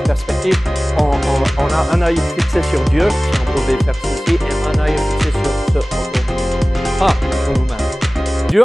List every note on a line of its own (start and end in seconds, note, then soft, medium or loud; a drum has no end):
0.00 8.52 C5 medium
0.00 8.52 C6 medium
0.05 kick loud
0.05 closed hi-hat medium
0.19 snare soft
0.19 closed hi-hat medium
0.29 0.38 C#2 loud
0.29 0.41 C#3 medium
0.29 0.41 C#4 medium
0.29 0.41 F4 medium
0.29 0.41 G4 medium
0.29 0.41 C5 medium
0.29 0.41 D#5 medium
0.29 closed hi-hat medium
0.29 open hi-hat loud
0.42 closed hi-hat soft
0.42 closed hi-hat medium
0.52 kick loud
0.52 snare loud
0.52 clap loud
0.52 closed hi-hat medium
0.66 1.10 C#2 loud
0.66 1.09 C#3 medium
0.66 1.09 C#4 medium
0.66 1.09 F4 medium
0.66 1.09 G4 medium
0.66 1.09 C5 medium
0.66 1.09 D#5 loud
0.66 closed hi-hat medium
0.76 closed hi-hat medium
0.76 open hi-hat loud
0.89 closed hi-hat medium
0.99 kick loud
0.99 closed hi-hat medium
1.12 1.21 C#2 loud
1.12 1.21 C#3 loud
1.12 1.21 C#4 medium
1.12 1.21 F4 medium
1.12 1.21 G4 medium
1.12 1.21 C5 medium
1.12 1.21 F5 loud
1.12 snare medium
1.12 closed hi-hat soft
1.23 1.57 C#2 loud
1.23 1.41 C#3 loud
1.23 1.41 C#4 medium
1.23 1.41 F4 medium
1.23 1.41 G4 medium
1.23 1.41 C5 medium
1.23 1.41 G5 loud
1.23 closed hi-hat medium
1.23 open hi-hat loud
1.36 snare soft
1.36 closed hi-hat medium
1.46 kick loud
1.46 snare loud
1.46 clap loud
1.46 closed hi-hat medium
1.59 1.67 C#2 medium
1.59 1.68 C#3 loud
1.59 1.68 C#4 medium
1.59 1.68 F4 medium
1.59 1.68 G4 medium
1.59 1.68 C5 medium
1.59 1.68 D#5 loud
1.59 closed hi-hat soft
1.69 1.86 C#2 loud
1.69 1.88 C#4 medium
1.69 1.88 F4 medium
1.69 1.88 G4 medium
1.69 1.88 C5 medium
1.69 1.88 D#5 loud
1.69 closed hi-hat medium
1.69 open hi-hat loud
1.83 open hi-hat medium
1.93 kick loud
1.93 closed hi-hat medium
2.06 snare medium
2.06 closed hi-hat medium
2.16 2.26 D2 loud
2.16 2.29 D3 medium
2.16 2.29 D4 medium
2.16 2.29 F#4 medium
2.16 2.29 A4 medium
2.16 2.29 C5 medium
2.16 2.29 D#5 medium
2.16 closed hi-hat medium
2.16 open hi-hat loud
2.30 closed hi-hat medium
2.40 kick loud
2.40 snare loud
2.40 clap loud
2.40 closed hi-hat medium
2.53 2.97 D2 medium
2.53 2.97 D3 medium
2.53 2.97 D4 medium
2.53 2.97 F#4 medium
2.53 2.97 A4 medium
2.53 2.97 C5 medium
2.53 2.97 D5 loud
2.53 closed hi-hat medium
2.63 closed hi-hat medium
2.63 open hi-hat loud
2.76 snare soft
2.76 closed hi-hat medium
2.87 kick loud
2.87 closed hi-hat medium
3.00 3.08 D2 loud
3.00 3.08 D3 loud
3.00 3.08 D4 medium
3.00 3.08 F#4 medium
3.00 3.08 A4 medium
3.00 3.08 C5 medium
3.00 3.08 F#5 loud
3.00 snare medium
3.00 closed hi-hat soft
3.10 3.44 D2 medium
3.10 3.28 D3 loud
3.10 3.28 D4 medium
3.10 3.28 F#4 medium
3.10 3.28 A4 medium
3.10 3.28 C5 medium
3.10 3.28 A5 loud
3.10 snare medium
3.10 closed hi-hat medium
3.10 open hi-hat loud
3.23 snare medium
3.23 closed hi-hat medium
3.33 kick loud
3.33 snare loud
3.33 clap loud
3.33 closed hi-hat medium
3.47 3.55 D2 medium
3.47 3.55 G3 loud
3.47 3.55 D4 medium
3.47 3.55 F#4 medium
3.47 3.55 A4 medium
3.47 3.55 C5 medium
3.47 3.55 D5 loud
3.47 closed hi-hat soft
3.57 3.73 G1 loud
3.57 3.75 G3 loud
3.57 3.75 D4 medium
3.57 3.75 F4 medium
3.57 3.75 G4 medium
3.57 3.75 A#4 medium
3.57 3.75 D5 loud
3.57 closed hi-hat medium
3.57 open hi-hat loud
3.70 closed hi-hat medium
3.80 kick loud
3.80 closed hi-hat medium
3.94 snare soft
3.94 closed hi-hat soft
4.04 4.13 G1 medium
4.04 4.16 G3 medium
4.04 4.16 D4 medium
4.04 4.16 F4 medium
4.04 4.16 G4 medium
4.04 4.16 A#4 medium
4.04 4.16 F5 medium
4.04 closed hi-hat medium
4.04 open hi-hat loud
4.17 closed hi-hat medium
4.17 closed hi-hat soft
4.27 kick loud
4.27 snare loud
4.27 clap loud
4.27 closed hi-hat medium
4.40 4.85 G1 loud
4.40 4.84 G3 medium
4.40 4.84 D4 medium
4.40 4.84 F4 medium
4.40 4.84 G4 medium
4.40 4.84 A#4 medium
4.40 4.84 D5 loud
4.40 closed hi-hat medium
4.51 closed hi-hat medium
4.51 open hi-hat loud
4.64 closed hi-hat medium
4.74 kick loud
4.74 closed hi-hat medium
4.87 4.96 G1 loud
4.87 4.95 G3 medium
4.87 4.96 D4 medium
4.87 4.96 F4 medium
4.87 4.96 G4 medium
4.87 4.95 A#4 medium
4.87 4.96 G5 loud
4.87 snare medium
4.87 closed hi-hat soft
4.97 5.32 G1 loud
4.97 5.16 G3 loud
4.97 5.16 D4 medium
4.97 5.16 F4 medium
4.97 5.16 G4 medium
4.97 5.16 A#4 medium
4.97 5.16 A#5 loud
4.97 closed hi-hat medium
4.97 open hi-hat loud
5.11 snare soft
5.11 closed hi-hat medium
5.21 kick loud
5.21 snare loud
5.21 clap loud
5.21 closed hi-hat medium
5.34 5.42 G2 medium
5.34 5.43 G3 loud
5.34 5.43 D4 medium
5.34 5.43 F4 medium
5.34 5.43 G4 medium
5.34 5.43 A#4 medium
5.34 5.43 D5 loud
5.34 closed hi-hat soft
5.44 5.61 G1 loud
5.44 5.63 D4 medium
5.44 5.63 F4 medium
5.44 5.63 G4 medium
5.44 5.63 A#4 medium
5.44 5.63 D5 loud
5.44 closed hi-hat medium
5.44 open hi-hat loud
5.58 open hi-hat medium
5.68 kick loud
5.68 closed hi-hat medium
5.81 snare medium
5.81 closed hi-hat medium
5.91 6.01 F1 medium
5.91 6.04 F3 medium
5.91 6.04 C4 medium
5.91 6.04 F4 medium
5.91 6.04 G4 medium
5.91 6.04 G#4 medium
5.91 6.04 D#5 medium
5.91 closed hi-hat medium
5.91 open hi-hat loud
6.05 closed hi-hat medium
6.15 kick loud
6.15 snare loud
6.15 clap loud
6.15 closed hi-hat medium
6.28 6.72 F1 loud
6.28 6.72 F3 medium
6.28 6.72 C4 medium
6.28 6.72 F4 medium
6.28 6.72 G4 medium
6.28 6.72 G#4 medium
6.28 6.72 C5 loud
6.28 closed hi-hat soft
6.38 closed hi-hat medium
6.38 open hi-hat loud
6.51 snare soft
6.51 closed hi-hat medium
6.62 kick loud
6.62 closed hi-hat medium
6.75 6.83 F1 loud
6.75 6.83 F3 medium
6.75 6.83 C4 medium
6.75 6.83 F4 medium
6.75 6.83 G4 medium
6.75 6.83 G#4 medium
6.75 6.83 F5 loud
6.75 snare medium
6.75 closed hi-hat soft
6.85 7.19 F1 medium
6.85 7.03 F3 loud
6.85 7.03 C4 medium
6.85 7.03 F4 medium
6.85 7.03 G4 medium
6.85 7.03 G#4 medium
6.85 7.03 G5 loud
6.85 snare medium
6.85 closed hi-hat medium
6.85 open hi-hat loud
6.98 snare medium
6.98 closed hi-hat medium
7.09 kick loud
7.09 snare loud
7.09 clap loud
7.09 closed hi-hat medium
7.22 7.30 C#2 medium
7.22 7.30 C#3 loud
7.22 7.30 C4 medium
7.22 7.30 F4 medium
7.22 7.30 G4 medium
7.22 7.30 G#4 medium
7.22 7.30 C5 loud
7.22 closed hi-hat soft
7.32 7.48 C#2 loud
7.32 7.50 C#3 medium
7.32 7.50 C#4 medium
7.32 7.50 F4 medium
7.32 7.50 G4 medium
7.32 7.50 C5 medium
7.32 7.50 D#5 loud
7.32 closed hi-hat medium
7.32 open hi-hat loud
7.45 closed hi-hat medium
7.55 kick loud
7.55 closed hi-hat medium
7.69 snare soft
7.69 closed hi-hat medium
7.79 7.88 C#2 loud
7.79 7.91 C#3 medium
7.79 7.91 C#4 medium
7.79 7.91 F4 medium
7.79 7.91 G4 medium
7.79 7.91 C5 medium
7.79 7.91 D#5 medium
7.79 closed hi-hat medium
7.79 open hi-hat loud
7.92 closed hi-hat soft
7.92 closed hi-hat medium
8.02 kick loud
8.02 snare loud
8.02 clap loud
8.02 closed hi-hat medium
8.15 8.52 C#2 loud
8.15 8.52 C#3 medium
8.15 8.52 C#4 medium
8.15 8.52 F4 medium
8.15 8.52 G4 medium
8.15 8.52 C5 medium
8.15 8.52 D#5 loud
8.15 closed hi-hat medium
8.26 closed hi-hat medium
8.26 open hi-hat loud
8.39 closed hi-hat medium